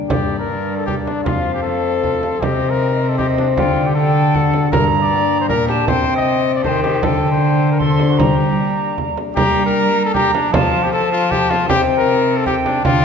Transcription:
Already playing: harp G3 A#3 D4
0.09 harp G2, cello G2, cornet G4, recorder D5, frame drum
0.39 cornet A#4
0.49 harp A#3 D4
0.77 cornet A4
0.86 harp A#3 D4, cornet G4, recorder D5, frame drum
1.05 cornet D4, frame drum
1.24 harp F2, cello F2, cornet F4, recorder F5, frame drum
1.54 cornet G4
1.62 harp A3 C4 F4, cornet A4, recorder F5
2.04 harp A3 C4 F4, frame drum
2.23 frame drum
2.41 cello C3, harp C3, cornet G4, recorder D#5, frame drum
2.70 cornet A#4
2.81 harp C4 D#4 G4
3.09 cornet A4
3.18 harp C4 D#4 G4, cornet G4, recorder D#5, frame drum
3.38 cornet D4, frame drum
3.57 cello D3, harp D3, cornet F4, recorder G5, frame drum
3.87 cornet G4
3.96 harp A3 D4 G4, cornet A4, recorder G5
4.35 harp A3 D4 F#4, recorder F#5, frame drum
4.54 frame drum
4.72 harp G2, cello G2, cornet A#4, recorder A#5, frame drum
5.02 cornet D5
5.10 harp A#3 D4 G4
5.40 cornet C5
5.48 cello A#2, harp A#2 A#3 D4 G4, cornet A#4, recorder A#5, frame drum
5.69 cornet G4, recorder A5, frame drum
5.87 cello C3, harp C3, cornet C5, recorder G5, frame drum
6.16 cornet D#5
6.26 harp C4 G4
6.55 cornet D5
6.64 harp D#3 C4 G4, cello D#3, cornet C5, recorder A5, frame drum
6.69 recorder G5
6.83 cornet G4, frame drum
7.03 harp D3, cello D3, cornet A4, recorder G5, frame drum
7.32 cornet C5
7.41 harp A3 D4
7.71 cornet A#4
7.79 harp D3 C4 D4, cello D3, cornet A4, recorder C6, frame drum
8.00 frame drum
8.10 cornet F#4
8.18 harp G3, cello G3, cornet G4, recorder A#5, frame drum
8.59 harp A#3 D4
8.98 harp A#3 D4, frame drum
9.17 frame drum
9.35 cello G3, harp G3 A#3 D4, cornet G4, recorder A#5, frame drum
9.66 cornet A#4
10.05 cornet A4
10.14 cornet G4, recorder A#5, frame drum
10.34 cornet D4, frame drum
10.50 cello F3, harp F3 A3 C4 F4, cornet F4, recorder A5, frame drum
10.83 cornet G4
10.92 cornet A4, recorder A5
11.12 cornet F4
11.31 cornet G4, frame drum
11.50 cornet F4, frame drum
11.66 harp C3 C4 D#4, cello C3, cornet G4, recorder G5, frame drum
11.98 cornet A#4
12.37 cornet A4
12.45 cornet G4, recorder G5, frame drum
12.65 cornet D4, frame drum
12.81 harp D3 A3 D4, cello D3, cornet F4, recorder G5, frame drum

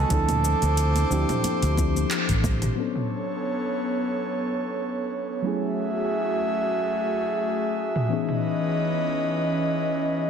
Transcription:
Already playing: fm electric piano E3 B3 C#4 D#4 F#4, flugelhorn A4
0.09 fretless electric bass D2, fm electric piano F3 C4 D4 E4, analog synth pad C5 D6, kick, closed hi-hat, muted conga, shaker
0.13 fm electric piano A4
0.29 closed hi-hat, mid tom, high conga, shaker
0.45 shaker
0.62 fretless electric bass D2, closed hi-hat, muted conga, shaker
0.77 closed hi-hat, shaker
0.95 closed hi-hat, high conga, shaker
1.10 fretless electric bass D2, fm electric piano F3 C4 D4 E4 G4, shaker
1.29 closed hi-hat, mid tom, muted conga, low conga, shaker
1.44 closed hi-hat, high conga, shaker
1.62 fretless electric bass D2, closed hi-hat, shaker
1.75 fm electric piano F3 C4 D4 E4, kick, muted conga, shaker
1.80 fm electric piano A4
1.96 high conga, shaker
2.11 clap, closed hi-hat, shaker
2.29 fretless electric bass A1, kick, closed hi-hat, shaker
2.44 kick, muted conga, high conga, low conga, shaker
2.62 closed hi-hat, mid tom, shaker
2.75 fm electric piano F#3 B3 C#4 D4, analog synth pad B3 A4 C#5
2.80 fm electric piano A4
2.96 mid tom
5.42 fm electric piano F#3 A3 C#4 E4, analog synth pad A3 F#4 G#4 E5
5.47 fm electric piano G#4
7.96 mid tom
8.08 fm electric piano E3 B3 C#4 D#4, analog synth pad E3 C#4 B4 D#5
8.13 fm electric piano G#4
8.29 mid tom

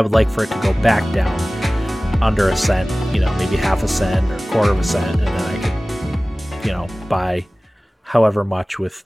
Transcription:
0.13 synth arpeggio sound F#3, string machine A3 F#5 C#6, electric grand piano B3 C#4 E4 F#4, muted clean electric guitar stroke, kick
0.26 synth arpeggio sound A3, muted clean electric guitar stroke
0.39 synth arpeggio sound C#4, open hi-hat
0.51 electric grand piano B3 C#4 E4 F#4, clean electric guitar C#4 F#4 A4, synth arpeggio sound E4
0.64 synth arpeggio sound F#4, kick, clap
0.76 analog synth bass A1, synth arpeggio sound F#3, muted clean electric guitar stroke
0.88 analog synth bass E2, synth arpeggio sound A3, electric grand piano B3 C#4 E4 F#4, open hi-hat
1.01 synth arpeggio sound C#4, muted clean electric guitar stroke
1.13 synth arpeggio sound E4, muted clean electric guitar stroke, kick
1.26 electric grand piano B3 C#4 E4 F#4, clean electric guitar C#4 F#4 A4, synth arpeggio sound F#4
1.39 synth arpeggio sound F#3, open hi-hat
1.52 analog synth bass A1, synth arpeggio sound A3
1.63 analog synth bass A1, electric grand piano B3 C#4 E4 F#4, clean electric guitar C#4 F#4 A4, synth arpeggio sound C#4, kick, clap
1.77 synth arpeggio sound E4
1.88 electric grand piano B3 C#4 E4 F#4, synth arpeggio sound F#4, muted clean electric guitar stroke, open hi-hat
2.02 analog synth bass E1, synth arpeggio sound F#3
2.13 synth arpeggio sound F#3, electric grand piano A3 B3 D4 F#4, string machine E4 D5 F#5, muted clean electric guitar stroke, kick
2.26 synth arpeggio sound A3, muted clean electric guitar stroke
2.39 synth arpeggio sound B3, open hi-hat
2.51 electric grand piano A3 B3 D4 F#4, clean electric guitar D4 F#4 A4, synth arpeggio sound D4
2.64 synth arpeggio sound E4, kick, clap
2.76 analog synth bass E1, synth arpeggio sound F#3, muted clean electric guitar stroke
2.89 analog synth bass B1, synth arpeggio sound A3, electric grand piano A3 B3 D4 F#4, open hi-hat
3.02 synth arpeggio sound B3, muted clean electric guitar stroke
3.13 synth arpeggio sound D4, muted clean electric guitar stroke, kick
3.26 electric grand piano A3 B3 D4 F#4, clean electric guitar D4 F#4 G#4, synth arpeggio sound E4
3.39 synth arpeggio sound F#3, open hi-hat
3.52 analog synth bass D1, synth arpeggio sound A3
3.63 analog synth bass E1, electric grand piano A3 B3 D4 E4, synth arpeggio sound B3, clean electric guitar D4 F#4 A4, kick, clap
3.77 analog synth bass E1, synth arpeggio sound D4
3.88 electric grand piano A3 B3 D4 F#4, synth arpeggio sound E4, muted clean electric guitar stroke, open hi-hat
4.02 synth arpeggio sound F#3
4.13 string machine A3 C#6, electric grand piano B3 C#4 E4 F#4, muted clean electric guitar stroke, kick
4.27 synth arpeggio sound A3, muted clean electric guitar stroke
4.39 synth arpeggio sound C#4, open hi-hat
4.51 electric grand piano B3 C#4 E4 F#4, clean electric guitar C#4 F#4 G#4, synth arpeggio sound E4
4.64 kick, clap
4.77 analog synth bass A1, synth arpeggio sound F#3, muted clean electric guitar stroke, high conga
4.89 analog synth bass E2, synth arpeggio sound A3, electric grand piano B3 C#4 E4 F#4, open hi-hat
5.02 synth arpeggio sound C#4, muted clean electric guitar stroke
5.14 synth arpeggio sound E4, muted clean electric guitar stroke, kick
5.26 electric grand piano B3 C#4 E4 F#4, clean electric guitar C#4 F#4 A4, synth arpeggio sound F#4
5.38 synth arpeggio sound F#3, open hi-hat, high conga
5.51 analog synth bass A1, synth arpeggio sound A3
5.63 analog synth bass A1, electric grand piano B3 C#4 E4 F#4, synth arpeggio sound C#4, clean electric guitar C#4 F#4 G#4, kick, clap
5.77 synth arpeggio sound E4
5.89 electric grand piano B3 C#4 E4 F#4, synth arpeggio sound F#4, muted clean electric guitar stroke, open hi-hat
6.01 analog synth bass D2, synth arpeggio sound F#3, high conga, low conga
6.13 string machine D3, synth arpeggio sound F#3, electric grand piano A3 C#4 E4 F#4, muted clean electric guitar stroke, kick
6.27 synth arpeggio sound A3, muted clean electric guitar stroke
6.38 synth arpeggio sound C#4, open hi-hat
6.51 electric grand piano A3 E4 F#4 C#5, synth arpeggio sound D4, clean electric guitar D4 F#4 C#5
6.63 synth arpeggio sound F#4, kick, clap
6.77 analog synth bass D2, synth arpeggio sound F#3, muted clean electric guitar stroke, high conga
6.88 analog synth bass A1, electric grand piano A3 C#4 E4 F#4, synth arpeggio sound A3, open hi-hat
7.02 synth arpeggio sound C#4, muted clean electric guitar stroke
7.13 synth arpeggio sound D4, muted clean electric guitar stroke, kick
7.26 electric grand piano A3 C#4 E4 F#4, clean electric guitar D4 F#4 C#5, synth arpeggio sound F#4
7.38 synth arpeggio sound F#3, electric grand piano A3 C#4 E4 F#4, open hi-hat, high conga
7.52 analog synth bass A1, synth arpeggio sound A3
7.63 synth arpeggio sound C#4, clean electric guitar D4 F#4 C#5, kick, clap
7.76 analog synth bass D2, electric grand piano A3 E4 F#4 C#5, synth arpeggio sound D4
7.89 analog synth bass A1, synth arpeggio sound F#4, muted clean electric guitar stroke, open hi-hat
8.01 analog synth bass D2, synth arpeggio sound F#3, high conga, low conga

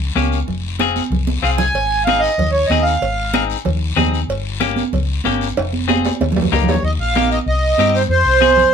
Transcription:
0.15 fingered electric bass C#2, clean electric guitar A#3 C#4 G4, high conga, short guiro
0.32 short guiro
0.47 fingered electric bass F1, high conga, low conga, long guiro
0.79 clean electric guitar C4 F4 G#4, high conga, short guiro
0.96 high conga, short guiro
1.10 fingered electric bass C2, high conga, low conga, long guiro
1.27 high conga
1.42 fingered electric bass C2, clean electric guitar C4 F4 G#4, accordion F5, short guiro
1.57 accordion G#5, low conga, short guiro
1.74 fingered electric bass G#1, cowbell, high conga, long guiro
2.05 clean electric guitar C4 D#4, accordion F5, high conga, short guiro
2.09 clean electric guitar G#4
2.19 accordion D#5
2.24 short guiro
2.38 fingered electric bass D#2, cowbell, high conga, low conga, long guiro
2.52 accordion C#5
2.67 fingered electric bass D#2, accordion D#5, high conga
2.71 clean electric guitar C4 D#4 G#4, short guiro
2.83 accordion F5
2.87 short guiro
3.02 fingered electric bass G#1, cowbell, high conga, long guiro
3.34 clean electric guitar C4 D#4 G#4, high conga, short guiro
3.50 short guiro
3.65 fingered electric bass D#2, cowbell, high conga, low conga, long guiro
3.96 fingered electric bass D#2, clean electric guitar C4 D#4 G#4, high conga, low conga, low timbale, short guiro
4.14 short guiro
4.28 fingered electric bass G1, cowbell, high conga, long guiro
4.60 clean electric guitar A#3 C#4 G4, high conga, short guiro
4.76 high conga, short guiro
4.93 fingered electric bass C#2, cowbell, high conga, low conga, long guiro
5.24 fingered electric bass G1, clean electric guitar A#3 C#4 G4, high conga, short guiro
5.41 short guiro
5.57 fingered electric bass F1, cowbell, high conga, high timbale, long guiro
5.73 high conga
5.88 clean electric guitar C4 F4 G#4, high conga, low timbale, short guiro
6.05 low timbale, short guiro
6.21 fingered electric bass D#2, cowbell, high conga, low timbale, long guiro
6.32 low conga
6.36 low timbale
6.42 low conga
6.52 fingered electric bass C#2, clean electric guitar A#3 D#4 G4, accordion A#4, low conga, low timbale, short guiro
6.63 fingered electric bass D#2, low conga
6.68 accordion C#5, low timbale, short guiro
6.74 low conga
6.83 fingered electric bass D#2, accordion D#5, high conga, long guiro
6.98 fingered electric bass A#1, accordion F5
7.16 clean electric guitar A#3 D#4 G4, high conga, short guiro
7.31 accordion D#5, short guiro
7.46 fingered electric bass C2, accordion D#5, high conga, long guiro
7.78 fingered electric bass G2, clean electric guitar C4 D#4 G4, high conga, short guiro
7.95 accordion C5, short guiro
8.08 fingered electric bass F2, accordion C5, high conga, long guiro
8.25 fingered electric bass C2
8.41 clean electric guitar C4 F4 G#4, high conga, short guiro
8.57 low conga, short guiro

